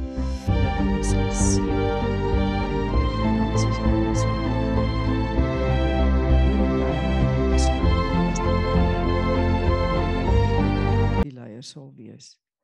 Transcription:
Already playing: G3 C4 E4 C5, reverse cymbal
0.17 C2 C3 C4 E4
0.47 G1 G2 G3 D4 G4 A#4 D5 G5, taiko, sub drop
0.78 G3 D4 G4 A#4 A#5
1.09 G2 G4 A#4 D5 G5
1.40 G2 G3 G4 A#4 A#5, taiko
1.70 G2 G4 A#4 D5 G5
2.01 G2 A#3 G4 A#4 A#5
2.31 G2 G3 A#4 D5 G5, taiko
2.62 G2 A#3 G4 A#4 A#5
2.92 A1 A2 A3 C4 E4 C5 C6, taiko
3.23 A3 E4 A4 A5
3.55 A2 C4 A4 C5 C6
3.85 A2 A3 E4 A4 A5, taiko
4.15 A2 C4 A4 C5 C6
4.45 A2 C4 E4 A4 A5
4.75 A2 A3 C4 C5 C6, taiko
5.06 A2 C4 E4 A4 A5
5.37 C2 C3 G3 G4 C5 E5, taiko
5.68 C3 G3 E4 E5 G5
5.99 C2 C4 G4 C5 E5
6.28 C2 C3 E4 E5 G5, taiko
6.59 C2 C4 G4 C5 E5
6.90 C2 E3 E4 E5 G5
7.21 C2 C3 G4 C5 E5, taiko
7.52 C2 E3 E4 E5 G5
7.82 F1 F2 F3 A3 C4 F4 A4 C5 C6, taiko
8.13 F3 C4 F4 A4 A5
8.44 F2 F4 A4 C5 C6
8.73 F2 F3 F4 A4 A5, taiko
9.05 F2 F4 A4 C5 C6
9.35 F2 A3 F4 A4 A5
9.65 F2 F3 A4 C5 C6, taiko
9.96 F2 A3 F4 A4 A5
10.27 G1 G2 G3 A#3 D4 G4 A#4 A#5, taiko
10.56 G3 D4 G4 G5
10.87 G2 A#3 G4 A#4 A#5
11.18 G2 G3 D4 G4 G5, taiko

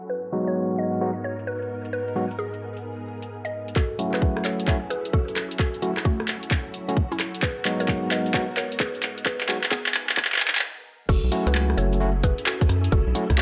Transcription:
Already playing: F#4
0.02 closed hi-hat
0.10 G#2 B3 D#4 A#4 B4
0.33 F#3 G#3 B3 D#4 F#4
0.47 C#5, closed hi-hat
0.78 D#5
0.93 closed hi-hat
1.01 F#3 G#3 B3 D#4 F#4
1.24 C#5
1.39 closed hi-hat
1.47 B4
1.62 closed hi-hat
1.85 closed hi-hat
1.93 G#4 B4
2.08 closed hi-hat
2.16 F#3 G#3 B3 D#4 F#4
2.31 closed hi-hat
2.39 G#4
2.54 closed hi-hat
2.77 closed hi-hat
3.22 closed hi-hat
3.45 D#5, closed hi-hat
3.68 closed hi-hat
3.76 F#3 C#4 E4 F#4 G#4 A4, kick, clap
3.99 F#3 A3 C#4 E4 F#4, open hi-hat
4.14 G#4 B4, cross-stick, clap, closed hi-hat
4.22 kick
4.37 cross-stick
4.45 A4 C#5, clap, open hi-hat
4.60 closed hi-hat
4.67 F#3 A3 C#4 E4 F#4, kick, clap
4.90 G#4 B4, open hi-hat
5.05 closed hi-hat
5.13 F#4 A4, kick
5.28 closed hi-hat
5.36 cross-stick, clap, open hi-hat
5.51 closed hi-hat
5.59 F#4 A4, kick, clap
5.74 closed hi-hat
5.82 F#3 A3 C#4 E4 F#4, open hi-hat
5.97 cross-stick, clap, closed hi-hat
6.05 A3 F#4, kick
6.20 cross-stick
6.28 clap, open hi-hat
6.43 closed hi-hat
6.51 kick, clap
6.74 open hi-hat
6.89 F#3 A3 C#4 E4 F#4, closed hi-hat
6.97 kick
7.12 C#4 E4, closed hi-hat
7.20 cross-stick, clap, open hi-hat
7.35 closed hi-hat
7.42 G#2 B3 D#4 G#4 A#4 B4, kick, clap
7.65 F#3 G#3 B3 D#4 F#4, clap, open hi-hat
7.80 A#4 C#5, closed hi-hat
7.88 kick, clap
8.11 B4 D#5, clap, open hi-hat
8.26 closed hi-hat
8.34 F#3 G#3 B3 D#4 F#4, kick, clap
8.57 A#4 C#5, clap, open hi-hat
8.72 closed hi-hat
8.80 G#4 B4, kick, clap
8.95 closed hi-hat
9.03 clap, open hi-hat
9.18 closed hi-hat
9.26 G#4 B4, kick, clap
9.41 clap, closed hi-hat
9.48 F#3 G#3 B3 D#4 F#4, clap, open hi-hat
9.64 clap, closed hi-hat
9.71 B3 G#4, kick, clap
9.86 clap
9.94 clap, open hi-hat
10.09 clap, closed hi-hat
10.17 kick, clap
10.25 clap
10.32 clap
10.36 clap
10.40 clap, open hi-hat
10.48 clap
10.55 clap, closed hi-hat
10.59 clap
11.09 F#1 C#4 E4 F#4 G#4 A4, kick, crash, shaker
11.24 B1
11.32 F#3 A3 C#4 E4 F#4, open hi-hat, shaker
11.47 C#2 G#4 B4, cross-stick, closed hi-hat, shaker
11.55 clap, shaker
11.70 cross-stick
11.77 F#1 A4 C#5, open hi-hat, shaker
11.93 closed hi-hat, shaker
12.00 F#3 A3 C#4 E4 F#4, shaker
12.23 G#4 B4, kick, open hi-hat, shaker
12.38 closed hi-hat, shaker
12.46 F#4 A4, clap, shaker
12.61 kick, closed hi-hat
12.69 F#2, cross-stick, open hi-hat, shaker
12.84 closed hi-hat, shaker
12.92 F#1 F#4 A4, kick, shaker
13.07 B1
13.15 F#3 A3 C#4 E4 F#4, open hi-hat, shaker
13.30 C#2, kick, cross-stick, closed hi-hat, shaker
13.38 A3 F#4, clap, shaker

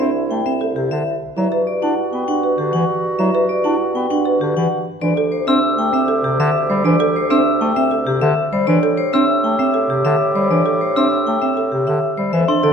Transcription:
Already playing: C2 E4
0.00 C4 D4 E5
0.31 A3 G5
0.46 C4 E5
0.61 A4
0.76 C3 G4
0.91 D3 E5
1.37 G2 F#3 E4 F#4 E5
1.52 B4
1.67 D5
1.82 D4 E4 F#5
2.13 B3 G5
2.28 D4 F#5
2.43 B4
2.58 D3 G4
2.73 E3 F#5
3.19 F#3 E4 E5
3.35 B4
3.49 D5
3.64 D4 E4 F#5
3.95 B3 G5
4.10 D4 F#5
4.25 B4
4.41 D3 G4
4.56 E3 F#5
5.01 D2 E3 D4 G4 D5
5.17 A4
5.32 C5
5.47 C4 D4 E5 E6
5.78 A3 G5
5.93 C4 E5
6.08 A4
6.24 C3 G4
6.39 D3 E5
6.70 G3 C5
6.84 E3 D4 D5
7.00 A4
7.16 C5
7.30 C4 D4 E5 E6
7.61 A3 G5
7.76 C4 E5
7.91 A4
8.06 C3 G4
8.21 D3 E5
8.53 G3 C5
8.67 A2 E3 D4 G4 D5
8.83 A4
8.97 C5
9.13 C4 D4 E5 E6
9.44 A3 G5
9.59 C4 E5
9.74 A4
9.89 C3 G4
10.05 D3 G4 E5
10.35 G3 C5
10.50 E3 D4 D5
10.66 A4
10.81 C5
10.96 C4 D4 E5 E6
11.27 A3 G5
11.42 C4 E5
11.57 A4
11.72 C3 G4
11.87 D3 G4 E5
12.17 G3 C5
12.33 F2 E3 A4 E5
12.48 D4 A4 C6
12.63 D3 A4 D5

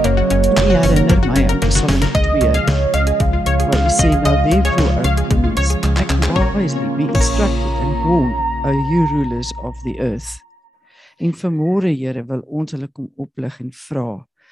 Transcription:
Already playing: C#3 F#3 A#3 F#4
0.04 F#1 A#3 C#5, closed hi-hat
0.17 F#4
0.30 F#1 C#4, closed hi-hat
0.44 closed hi-hat
0.57 F#1, snare, clap, closed hi-hat
0.70 F#4
0.83 F#1 C#4, open hi-hat
0.96 A#4, closed hi-hat
1.09 F#1 A#3, kick, closed hi-hat
1.23 F#4
1.36 F#1 C#4, closed hi-hat
1.49 A#4, closed hi-hat
1.62 F#1 A#3, snare, closed hi-hat
1.75 F#4, snare
1.88 F#1 C#4, snare, open hi-hat
2.02 A#4, snare, closed hi-hat
2.15 C#2 C#3 F3 G#3 F4 D#5, kick, closed hi-hat
2.41 C#2 C#4, closed hi-hat
2.54 G#4 F5, closed hi-hat
2.67 C#2 G#3 C#5, snare, closed hi-hat
2.94 C#2 C#4 D#5 F5, closed hi-hat
3.07 G#4, closed hi-hat
3.20 C#2 G#3 F5, kick, closed hi-hat
3.33 F4
3.46 C#2 C#5, closed hi-hat
3.59 G#4, closed hi-hat
3.72 C#2 G#3, snare, closed hi-hat
3.86 F4
3.99 C#2 C#4 D#5, kick, closed hi-hat
4.12 G#4, closed hi-hat
4.25 C#2 G#3 D#5, closed hi-hat
4.51 C#2 C#4, closed hi-hat
4.65 G#4 C#5, closed hi-hat
4.78 C#2 G#3, snare, closed hi-hat
5.04 C#2 C#4 F5, closed hi-hat
5.17 G#4, closed hi-hat
5.31 C#2 G#3, kick, closed hi-hat
5.44 F4
5.57 C#2 C#5, closed hi-hat
5.70 G#4, closed hi-hat
5.83 C#2 G#3, clap, closed hi-hat
5.96 F4, clap
6.09 C#2 C#4, clap, closed hi-hat
6.23 G#4, clap, closed hi-hat
6.30 C4
6.36 A#1 C#3 A#3 C#4 F4 C#5 A#5, kick, snare
6.42 A#4
7.09 A#3
7.15 A#1 C#4 C#5 A#5, kick, crash
7.21 A#4

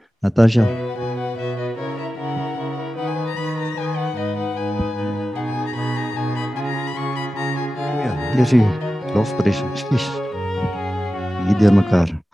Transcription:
0.56 B2 F#4 B4 D#5
0.68 E5
0.77 F#4 B4
0.88 F#5
0.98 B2 F#4 B4 G#5
1.18 F#4 B4 F#5
1.38 B2 F#4 B4 E5
1.58 F#4 B4 D#5
1.78 C#3 E4 A#4 C#5
1.98 E4 A#4 E5
2.18 C#3 E4 A#4 F#5
2.38 E4 A#4
2.57 C#3 E4 A#4
2.78 E4 A#4
2.96 D#3 D#4 B4 F#5
3.08 G#5
3.17 D#4 B4
3.28 A#5
3.37 D#3 D#4 B4 B5
3.57 D#4 B4 A#5
3.77 D#3 D#4 B4 G#5
3.96 D#4 B4 F#5
4.16 G#2 D#4 B4 D#5
4.36 D#4 B4 F#5
4.56 G#2 D#4 B4 G#5
4.76 D#4 B4
4.96 G#2 D#4 B4
5.15 D#4 B4
5.35 B2 D#4 G#4 F#5
5.46 G#5
5.55 D#4 G#4
5.67 A#5
5.75 B2 D#4 G#4 B5
5.95 D#4 G#4 A#5
6.15 B2 D#4 G#4 G#5
6.35 D#4 G#4 B5
6.55 C#3 F4 G#4 G#5
6.67 A#5
6.75 F4 G#4
6.87 B5
6.95 C#3 F4 G#4 C#6
7.16 F4 G#4 B5
7.36 C#3 F4 G#4 A#5
7.56 F4 G#4 G#5
7.77 D3 F4 G#4 F5
7.88 F#5
7.97 F4 G#4
8.08 G#5
8.17 D3 F4 G#4 A#5
8.38 F4 G#4 G#5
8.59 D#3 F#4 A#4 F#5
8.81 F#4 A#4 D#5
9.04 C#3 F#4 C#5 G#5
9.27 F#4 C#5
9.48 C#3 F4 C#5
9.60 F#4
9.70 C#5
9.81 G#4
9.91 C#3 A#4 C#5
10.13 G#4 C#5
10.35 F#2 A#4
10.55 C#4 F#5
10.75 F#2 G#4
10.95 C#4 F#5
11.16 F#2 F#4
11.36 C#4 F#5
11.57 G#2 B3 F4 F5
11.78 B3 F5
11.99 G#2 C#5

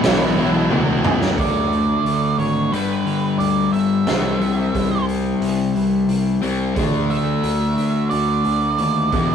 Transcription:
Already playing: E4 E5
0.03 B1 E2 B2 E3 G#3 B3 E4, snare, open hi-hat
0.37 B1 E2 B2 E3 G#3 B3 E4
0.70 D2 E2 B2 E3 G#3 B3 E4, high tom
1.04 C#2 E2 B2 E3 G#3 B3 E4, mid tom
1.22 snare
1.37 D2 D3 A3 D4 D5, kick, open hi-hat
1.71 A3, open hi-hat
2.05 D2 D3, open hi-hat
2.38 G#1 D4 C#5, open hi-hat
2.71 G1 G2 D3 G3 B4, open hi-hat
3.05 G1 G3, open hi-hat
3.38 D2 D4 D5, open hi-hat
3.73 G1 B3 E5, open hi-hat
4.07 C2 C3 G3 C4, snare, open hi-hat
4.41 C2 G3, open hi-hat
4.74 C2 E3, kick, open hi-hat
5.07 C4, open hi-hat
5.41 C2 G3, open hi-hat
5.75 C2 E3, open hi-hat
6.08 C2 C4, open hi-hat
6.41 C2 C3 G3 C4, open hi-hat
6.75 D2 D3 A3 D4, kick, open hi-hat
7.09 A3 E5, open hi-hat
7.42 D2 D3, open hi-hat
7.76 D2 D4, open hi-hat
8.10 D2 A3 D5, open hi-hat
8.44 D2 D3, open hi-hat
8.78 D#2 D4, open hi-hat
9.12 E1 E2 B2 E3, kick, open hi-hat

